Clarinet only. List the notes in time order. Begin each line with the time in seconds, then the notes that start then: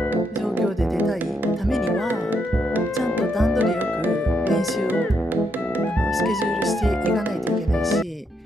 Already playing: B4
1.71 D5
1.94 B4
2.14 A4
2.35 B4
2.77 C5
3.22 D5
3.63 E5
3.69 F5
3.74 E5
4.03 D5
4.49 C5
4.92 B4
5.56 E5
5.84 G#5
5.97 A5
6.25 B5
6.39 A5
6.68 G#5
6.82 F5
7.14 E5
7.73 D5
7.95 E5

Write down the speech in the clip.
状況で出たいためにはちゃんと段取りよく練習をあのスケジュールしていかないといけないし、